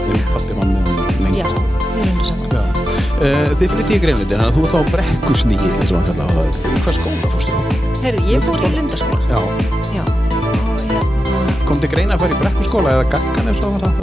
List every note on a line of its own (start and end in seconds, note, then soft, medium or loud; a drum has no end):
0.00 0.24 F1 loud
0.00 3.42 C3 medium
0.00 3.42 F3 medium
0.00 3.42 A3 medium
0.00 0.24 F4 medium
0.00 3.42 F4 medium
0.00 0.24 A4 medium
0.00 3.42 A4 medium
0.00 0.24 C5 medium
0.00 0.24 C6 medium
0.00 closed hi-hat soft
0.00 tambourine soft
0.14 kick loud
0.14 snare loud
0.14 closed hi-hat medium
0.14 tambourine soft
0.27 0.60 F1 loud
0.27 0.39 F4 medium
0.27 0.39 A4 medium
0.27 0.39 C5 medium
0.27 0.39 C6 medium
0.27 closed hi-hat soft
0.27 tambourine soft
0.38 open hi-hat medium
0.38 tambourine medium
0.50 closed hi-hat soft
0.50 tambourine soft
0.62 0.83 F1 loud
0.62 0.82 F4 loud
0.62 0.82 A4 medium
0.62 0.82 F5 loud
0.62 0.82 F6 loud
0.62 kick loud
0.62 closed hi-hat medium
0.62 tambourine soft
0.74 closed hi-hat soft
0.86 0.95 F1 loud
0.86 0.95 F4 medium
0.86 0.95 A4 medium
0.86 0.95 C5 medium
0.86 0.95 C6 medium
0.86 open hi-hat loud
0.86 tambourine medium
0.97 1.19 F1 medium
0.97 1.18 F4 medium
0.97 1.18 A4 medium
0.97 1.18 D5 loud
0.97 1.18 D6 loud
0.97 closed hi-hat soft
0.97 tambourine soft
1.09 kick loud
1.09 snare loud
1.09 closed hi-hat medium
1.09 tambourine soft
1.21 1.42 F1 loud
1.21 1.34 F4 medium
1.21 1.34 A4 medium
1.21 1.34 D5 medium
1.21 1.34 D6 medium
1.21 closed hi-hat soft
1.21 tambourine soft
1.33 open hi-hat loud
1.33 tambourine medium
1.45 1.54 F1 medium
1.45 1.55 F4 medium
1.45 1.55 A4 medium
1.45 1.55 C5 loud
1.45 1.55 C6 loud
1.45 closed hi-hat soft
1.45 tambourine soft
1.56 1.78 F1 loud
1.56 1.77 F4 medium
1.56 1.77 A4 medium
1.56 1.77 C5 medium
1.56 1.77 C6 loud
1.56 kick loud
1.56 closed hi-hat medium
1.56 tambourine soft
1.68 closed hi-hat soft
1.80 2.13 F1 loud
1.80 2.13 F4 medium
1.80 2.13 A4 medium
1.80 2.13 C5 medium
1.80 2.13 C6 medium
1.80 open hi-hat loud
1.80 tambourine medium
1.92 closed hi-hat soft
1.92 tambourine soft
2.03 kick loud
2.03 snare loud
2.03 closed hi-hat medium
2.03 tambourine soft
2.15 2.49 F1 loud
2.15 2.28 F4 medium
2.15 2.28 A4 medium
2.15 2.28 C5 medium
2.15 2.28 C6 medium
2.15 closed hi-hat soft
2.15 tambourine soft
2.27 open hi-hat medium
2.27 tambourine medium
2.39 closed hi-hat soft
2.39 tambourine soft
2.51 2.72 F1 loud
2.51 2.71 F4 loud
2.51 2.71 A4 medium
2.51 2.71 F5 loud
2.51 2.71 F6 loud
2.51 kick loud
2.51 closed hi-hat medium
2.51 tambourine soft
2.63 closed hi-hat soft
2.75 2.84 F1 loud
2.75 2.84 F4 medium
2.75 2.84 A4 medium
2.75 2.84 C5 medium
2.75 2.84 C6 medium
2.75 open hi-hat loud
2.75 tambourine medium
2.86 3.08 F1 loud
2.86 3.07 F4 medium
2.86 3.07 A4 medium
2.86 3.07 D5 medium
2.86 3.07 D6 loud
2.86 closed hi-hat soft
2.86 tambourine soft
2.98 kick loud
2.98 snare loud
2.98 closed hi-hat medium
2.98 tambourine soft
3.10 3.31 F1 loud
3.10 3.23 F4 medium
3.10 3.23 A4 medium
3.10 3.23 D5 medium
3.10 3.23 D6 medium
3.10 closed hi-hat soft
3.10 tambourine soft
3.22 open hi-hat medium
3.22 tambourine medium
3.34 3.43 F2 loud
3.34 3.44 F4 medium
3.34 3.44 A4 medium
3.34 3.44 C5 loud
3.34 3.44 C6 loud
3.34 closed hi-hat soft
3.34 tambourine soft
3.45 3.67 E1 loud
3.45 7.20 D3 medium
3.45 7.20 G3 medium
3.45 7.20 B3 medium
3.45 3.66 D4 medium
3.45 14.01 E4 medium
3.45 5.33 G4 medium
3.45 3.66 G4 medium
3.45 3.66 B4 medium
3.45 3.66 E6 medium
3.45 kick loud
3.45 closed hi-hat medium
3.45 tambourine soft
3.57 closed hi-hat soft
3.69 4.02 E1 loud
3.69 4.02 D4 medium
3.69 4.02 E4 medium
3.69 4.02 G4 medium
3.69 4.02 B4 medium
3.69 4.02 E5 medium
3.69 4.02 E6 medium
3.69 open hi-hat loud
3.69 tambourine medium
3.81 closed hi-hat soft
3.81 tambourine soft
3.93 kick loud
3.93 snare loud
3.93 closed hi-hat medium
3.93 tambourine soft
4.04 4.38 E1 loud
4.04 4.17 D4 medium
4.04 4.17 E4 medium
4.04 4.17 G4 medium
4.04 4.17 B4 medium
4.04 4.17 E5 medium
4.04 4.17 E6 medium
4.04 closed hi-hat soft
4.04 tambourine soft
4.16 open hi-hat medium
4.16 tambourine medium
4.28 closed hi-hat soft
4.28 tambourine soft
4.40 4.61 E1 loud
4.40 4.60 D4 loud
4.40 4.60 E4 loud
4.40 4.60 G4 medium
4.40 4.60 B4 medium
4.40 4.60 A5 loud
4.40 4.60 A6 loud
4.40 kick loud
4.40 closed hi-hat medium
4.40 tambourine soft
4.52 closed hi-hat soft
4.64 4.73 E1 loud
4.64 4.73 D4 medium
4.64 4.73 E4 medium
4.64 4.73 G4 medium
4.64 4.73 B4 medium
4.64 4.73 D5 medium
4.64 4.73 D6 medium
4.64 open hi-hat loud
4.64 tambourine medium
4.75 4.97 E1 loud
4.75 4.96 D4 medium
4.75 4.96 E4 medium
4.75 4.96 G4 medium
4.75 4.96 B4 medium
4.75 4.96 G5 medium
4.75 4.96 G6 medium
4.75 closed hi-hat soft
4.75 tambourine soft
4.87 kick loud
4.87 snare loud
4.87 closed hi-hat medium
4.87 tambourine soft
4.99 5.20 E1 loud
4.99 5.12 D4 medium
4.99 5.12 E4 medium
4.99 5.12 G4 medium
4.99 5.12 B4 medium
4.99 5.12 G5 medium
4.99 5.12 G6 medium
4.99 closed hi-hat soft
4.99 tambourine soft
5.11 open hi-hat medium
5.11 tambourine medium
5.23 5.32 E1 medium
5.23 5.33 D4 medium
5.23 5.33 E4 medium
5.23 5.33 G4 medium
5.23 5.33 B4 medium
5.23 5.33 D5 loud
5.23 5.33 D6 loud
5.23 closed hi-hat soft
5.23 tambourine soft
5.34 5.56 E1 loud
5.34 5.55 D4 medium
5.34 5.55 E4 medium
5.34 5.55 G4 medium
5.34 7.22 A4 medium
5.34 5.55 B4 medium
5.34 5.55 E5 medium
5.34 5.55 E6 medium
5.34 kick loud
5.34 closed hi-hat medium
5.34 tambourine soft
5.46 closed hi-hat soft
5.46 tambourine soft
5.58 5.91 E1 loud
5.58 5.91 D4 medium
5.58 5.91 E4 medium
5.58 5.91 G4 medium
5.58 5.91 B4 medium
5.58 5.91 E5 medium
5.58 5.91 E6 medium
5.58 open hi-hat loud
5.58 tambourine medium
5.70 snare soft
5.70 closed hi-hat soft
5.70 tambourine soft
5.81 kick loud
5.81 snare loud
5.81 closed hi-hat medium
5.81 tambourine soft
5.93 6.27 E1 loud
5.93 6.06 D4 medium
5.93 6.06 E4 medium
5.93 6.06 G4 medium
5.93 6.06 B4 medium
5.93 6.06 E5 medium
5.93 6.06 E6 medium
5.93 closed hi-hat soft
5.93 tambourine soft
6.05 open hi-hat medium
6.05 tambourine medium
6.17 closed hi-hat soft
6.17 tambourine soft
6.29 6.62 E1 loud
6.29 6.49 D4 loud
6.29 6.49 E4 loud
6.29 6.49 G4 medium
6.29 6.49 B4 medium
6.29 6.49 A5 loud
6.29 6.49 A6 loud
6.29 kick loud
6.29 closed hi-hat medium
6.29 tambourine soft
6.29 reverse cymbal medium
6.41 closed hi-hat soft
6.41 tambourine soft
6.53 open hi-hat loud
6.53 tambourine medium
6.64 6.86 E1 loud
6.64 6.85 D4 medium
6.64 6.85 E4 medium
6.64 6.85 G4 medium
6.64 6.85 B4 medium
6.64 6.85 A5 loud
6.64 6.85 A6 loud
6.64 closed hi-hat soft
6.64 tambourine soft
6.76 kick loud
6.76 snare loud
6.76 closed hi-hat medium
6.76 tambourine soft
6.88 7.21 E2 loud
6.88 7.00 D4 loud
6.88 7.00 E4 medium
6.88 7.00 G4 medium
6.88 7.00 B4 medium
6.88 7.00 A5 loud
6.88 7.00 A6 loud
6.88 closed hi-hat soft
6.88 tambourine soft
7.00 open hi-hat medium
7.00 tambourine medium
7.12 closed hi-hat soft
7.12 tambourine soft
7.23 7.45 A1 medium
7.23 14.01 C3 medium
7.23 14.01 E3 medium
7.23 10.98 A3 medium
7.23 7.44 E4 medium
7.23 9.10 A4 medium
7.23 7.44 A4 medium
7.23 7.44 C5 loud
7.23 7.44 C6 loud
7.23 kick loud
7.23 closed hi-hat medium
7.23 tambourine soft
7.23 crash medium
7.35 closed hi-hat soft
7.47 7.80 A1 loud
7.47 7.80 E4 medium
7.47 7.80 A4 medium
7.47 7.80 C5 medium
7.47 7.80 C6 medium
7.47 open hi-hat loud
7.47 tambourine medium
7.59 closed hi-hat soft
7.59 tambourine soft
7.70 kick loud
7.70 snare loud
7.70 closed hi-hat medium
7.70 tambourine soft
7.82 8.16 A1 loud
7.82 7.95 E4 medium
7.82 7.95 A4 medium
7.82 7.95 C5 medium
7.82 7.95 C6 medium
7.82 closed hi-hat soft
7.82 tambourine soft
7.94 open hi-hat loud
7.94 tambourine medium
8.06 closed hi-hat soft
8.06 tambourine soft
8.18 8.39 A1 loud
8.18 8.38 E4 loud
8.18 8.38 A4 medium
8.18 8.38 E5 loud
8.18 8.38 E6 loud
8.18 kick loud
8.18 closed hi-hat medium
8.18 tambourine soft
8.30 closed hi-hat soft
8.41 8.51 A1 loud
8.41 8.51 E4 medium
8.41 8.51 A4 medium
8.41 8.51 B4 medium
8.41 8.50 B5 medium
8.41 open hi-hat loud
8.41 tambourine medium
8.53 8.75 A1 medium
8.53 8.74 E4 medium
8.53 8.74 A4 medium
8.53 8.74 D5 loud
8.53 8.74 D6 loud
8.53 closed hi-hat soft
8.53 tambourine soft
8.65 kick loud
8.65 snare loud
8.65 closed hi-hat medium
8.65 tambourine soft
8.77 8.98 A1 loud
8.77 8.89 E4 medium
8.77 8.89 A4 medium
8.77 8.89 D5 medium
8.77 8.89 D6 medium
8.77 closed hi-hat soft
8.77 tambourine soft
8.89 open hi-hat medium
8.89 tambourine medium
9.01 9.10 A1 loud
9.01 9.11 E4 medium
9.01 9.11 A4 medium
9.01 9.11 B4 loud
9.01 9.11 B5 loud
9.01 closed hi-hat soft
9.01 tambourine soft
9.12 9.34 A1 medium
9.12 9.33 E4 medium
9.12 10.99 G4 medium
9.12 9.33 A4 medium
9.12 9.33 C6 loud
9.12 kick loud
9.12 closed hi-hat medium
9.12 tambourine soft
9.24 closed hi-hat soft
9.36 9.69 A1 loud
9.36 9.69 E4 medium
9.36 9.69 A4 medium
9.36 9.69 C5 medium
9.36 9.69 C6 medium
9.36 open hi-hat loud
9.36 tambourine medium
9.48 closed hi-hat soft
9.48 tambourine soft
9.59 kick loud
9.59 snare loud
9.59 closed hi-hat medium
9.59 tambourine soft
9.71 10.05 A1 loud
9.71 9.84 E4 medium
9.71 9.84 A4 medium
9.71 9.84 C5 medium
9.71 9.84 C6 medium
9.71 closed hi-hat soft
9.71 tambourine soft
9.83 open hi-hat loud
9.83 tambourine medium
9.95 closed hi-hat soft
9.95 tambourine soft
10.07 10.28 A1 loud
10.07 10.27 E4 loud
10.07 10.27 A4 medium
10.07 10.27 E5 loud
10.07 10.27 E6 loud
10.07 kick loud
10.07 closed hi-hat medium
10.07 tambourine soft
10.19 closed hi-hat soft
10.30 10.40 A1 loud
10.30 10.39 E4 medium
10.30 10.39 A4 medium
10.30 10.39 B4 medium
10.30 10.39 B5 medium
10.30 open hi-hat loud
10.30 tambourine medium
10.42 10.64 A1 loud
10.42 10.63 E4 medium
10.42 10.63 A4 medium
10.42 10.63 D5 medium
10.42 10.63 D6 loud
10.42 closed hi-hat soft
10.42 tambourine soft
10.54 kick loud
10.54 snare loud
10.54 closed hi-hat medium
10.54 tambourine soft
10.66 10.87 A1 loud
10.66 10.78 E4 medium
10.66 10.78 A4 medium
10.66 10.78 D5 medium
10.66 10.78 D6 medium
10.66 closed hi-hat soft
10.66 tambourine soft
10.78 open hi-hat loud
10.78 tambourine medium
10.90 10.99 A1 loud
10.90 11.00 E4 medium
10.90 11.00 A4 medium
10.90 11.00 B4 loud
10.90 11.00 B5 loud
10.90 closed hi-hat soft
10.90 tambourine soft
11.01 11.23 C2 loud
11.01 14.01 G3 medium
11.01 12.88 G4 medium
11.01 11.22 G4 medium
11.01 11.22 C6 loud
11.01 kick loud
11.01 closed hi-hat medium
11.01 tambourine soft
11.13 closed hi-hat soft
11.25 11.58 C2 loud
11.25 11.58 E4 medium
11.25 11.58 G4 medium
11.25 11.58 C5 medium
11.25 11.58 C6 medium
11.25 open hi-hat loud
11.25 tambourine medium
11.37 closed hi-hat soft
11.37 tambourine soft
11.48 kick loud
11.48 snare loud
11.48 closed hi-hat medium
11.48 tambourine soft
11.60 11.93 C2 loud
11.60 11.73 E4 medium
11.60 11.73 G4 medium
11.60 11.73 C5 medium
11.60 11.73 C6 medium
11.60 closed hi-hat soft
11.60 tambourine soft
11.72 open hi-hat loud
11.72 tambourine medium
11.84 closed hi-hat soft
11.84 tambourine soft
11.96 12.17 C2 loud
11.96 12.16 E4 loud
11.96 12.16 G4 medium
11.96 12.16 E5 loud
11.96 12.16 E6 loud
11.96 kick loud
11.96 closed hi-hat medium
11.96 tambourine soft
12.08 closed hi-hat soft
12.19 12.29 C2 loud
12.19 12.28 E4 medium
12.19 12.28 G4 medium
12.19 12.28 A4 medium
12.19 12.28 A5 medium
12.19 open hi-hat loud
12.19 tambourine medium
12.31 12.53 C2 medium
12.31 12.52 E4 medium
12.31 12.52 G4 medium
12.31 12.52 D5 loud
12.31 12.52 D6 loud
12.31 closed hi-hat soft
12.31 tambourine soft
12.43 kick loud
12.43 snare loud
12.43 closed hi-hat medium
12.43 tambourine soft
12.55 12.76 C2 loud
12.55 12.67 E4 medium
12.55 12.67 G4 medium
12.55 12.67 D5 medium
12.55 12.67 D6 medium
12.55 closed hi-hat soft
12.55 tambourine soft
12.67 open hi-hat loud
12.67 tambourine medium
12.78 12.88 C2 loud
12.78 12.89 E4 medium
12.78 12.89 G4 medium
12.78 12.89 A4 loud
12.78 12.89 A5 loud
12.78 closed hi-hat soft
12.78 tambourine soft
12.90 13.12 C2 loud
12.90 13.11 E4 medium
12.90 13.11 G4 medium
12.90 14.01 A4 medium
12.90 13.11 C5 loud
12.90 13.11 C6 loud
12.90 kick loud
12.90 closed hi-hat medium
12.90 tambourine soft
13.02 closed hi-hat soft
13.02 tambourine soft
13.14 13.47 C2 loud
13.14 13.47 E4 medium
13.14 13.47 G4 medium
13.14 13.47 C5 medium
13.14 13.47 C6 medium
13.14 open hi-hat loud
13.14 tambourine medium
13.26 closed hi-hat soft
13.26 tambourine soft
13.37 kick loud
13.37 snare loud
13.37 closed hi-hat medium
13.37 tambourine soft
13.49 13.82 C2 loud
13.49 13.62 E4 medium
13.49 13.62 G4 medium
13.49 13.62 C5 medium
13.49 13.62 C6 medium
13.49 closed hi-hat soft
13.49 tambourine soft
13.61 open hi-hat medium
13.61 tambourine medium
13.73 closed hi-hat soft
13.73 tambourine soft
13.85 14.01 C2 loud
13.85 14.01 E4 loud
13.85 14.01 G4 medium
13.85 14.01 E5 loud
13.85 14.01 E6 loud
13.85 kick loud
13.85 closed hi-hat medium
13.85 tambourine soft
13.97 closed hi-hat soft